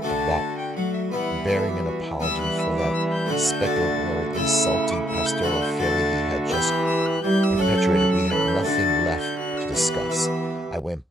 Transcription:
X:1
M:3/4
L:1/8
Q:1/4=167
K:Edor
V:1 name="Violin"
a3 g f e | f2 e2 z2 | e' f' e' d' e' g' | f' g' a'3 z |
e'3 d' e' g' | f' g' a'3 z | g'2 e' f' g' e' | f' g' f' e' f' g' |
a'3 g' f' e' | f'2 e'2 z2 |]
V:2 name="Viola"
F4 F2 | E2 A G F E | E4 E2 | F2 F4 |
E4 E2 | F2 F4 | G4 G2 | A4 A2 |
F4 F2 | G2 G3 z |]
V:3 name="Harpsichord"
[A,DF]6 | [B,E]2 [B,E]4 | [B,E]6 | [A,DF]2 [A,DF]4 |
[A,EA]6 | [FA]2 [FA]4 | [B,Ge]6 | [A,Ac]6 |
[A,Fd]6 | [EB]2 [EB]4 |]
V:4 name="Harpsichord" clef=bass
D,4 F,2 | E,4- E, z | E,6 | D,6 |
C,6 | D,6 | E,4 G,2 | F,4 E,2 |
D,6 | E,4- E, z |]
V:5 name="Trombone"
A,3 z A,2 | G,2 G,3 z | G,4 G,2 | A,2 A,4 |
A,4 A,2 | A,2 A,4 | E4 E2 | C4 C2 |
D3 z D2 | B,2 B,3 z |]
V:6 name="Cello" clef=bass
D,4 F,2 | E,4- E, z | E,6 | D,6 |
C,6 | D,6 | E,4 G,2 | F,4 E,2 |
D,6 | E,4- E, z |]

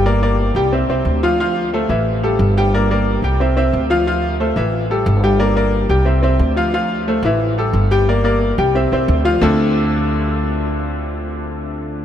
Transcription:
X:1
M:4/4
L:1/8
Q:1/4=180
K:Dm
V:1 name="Grand piano"
[B,Bd] [B,Bd]2 [G,Gg] [Cce] [Cce]2 [F,Ff] | [F,Ff]2 [A,Ac] [E,Ee]2 [G,GA]2 [G,Gg] | [B,Bd] [B,Bd]2 [G,Gg] [Cce] [Cce]2 [F,Ff] | [F,Ff]2 [A,Ac] [E,Ee]2 [G,GA]2 [G,Gg] |
[B,Bd] [B,Bd]2 [G,Gg] [Cce] [Cce]2 [F,Ff] | [F,Ff]2 [A,Ac] [E,Ee]2 [G,GA]2 [G,Gg] | [B,Bd] [B,Bd]2 [G,Gg] [Cce] [Cce]2 [F,Ff] | [D,A,CDFA]8- |
[D,A,CDFA]8 |]
V:2 name="Upright bass" clef=bass
G,,,3 C,,2 C,, D,,2- | D,,3 A,,,3 G,,,2- | G,,,3 C,,3 D,,2- | D,,3 A,,,3 G,,,2- |
G,,,3 C,,3 D,,2- | D,,3 A,,,3 G,,,2- | G,,,3 C,,2 C,, D,,2 | D,,8- |
D,,8 |]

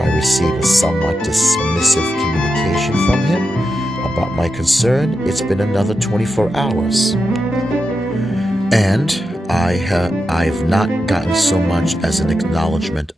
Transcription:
X:1
M:6/8
L:1/16
Q:3/8=102
K:C
V:1 name="Violin"
a2 b2 c'2 d'2 c'2 b2 | a2 c'2 d'2 e'2 d'2 c'2 | a2 b2 c'2 d'2 a2 b2 | c'8- c'2 z2 |
G2 A2 B2 c2 B2 A2 | G4 F2 A6 | G2 B2 c2 d2 B2 A2 | G6 E2 F2 G2 |
A2 B2 c2 d2 c2 B2 | A2 c2 d2 e2 d2 c2 | F2 G2 A2 B2 A2 B2 |]
V:2 name="Grand piano"
C,,2 E2 [Gc]2 G,,2 D2 [FB]2 | A,,2 C2 c2 C2 E2 C2 | D,,2 A,2 [FA]2 G,,2 B,2 [FG]2 | C,,2 C2 c2 C2 E2 C2 |
C,,2 C2 E2 G2 E2 G,,2 | C,,2 A,2 D2 F2 D2 C,2 | B,,,2 B,2 D2 G2 D2 B,,2 | G,,2 C2 [EG]2 G,,2 B,2 [DG]2 |
C,,2 C2 [EG]2 G,,2 B,2 [FG]2 | A,,2 A,2 E2 c2 E2 E,2 | F,,2 A,2 [Fc]2 G,,2 G,2 [DG]2 |]
V:3 name="Cello"
G6 B6 | A6 G6 | F6 D6 | E8- E z3 |
G,2 A,2 B,2 C2 B,2 A,2 | G,4 F,2 A,6 | G,2 B,2 C2 D2 B,2 A,2 | G,6 E,2 F,2 G,2 |
A,2 B,2 C2 D2 C2 B,2 | A,2 C2 D2 E2 D2 C2 | F,2 G,2 A,2 B,2 A,2 B,2 |]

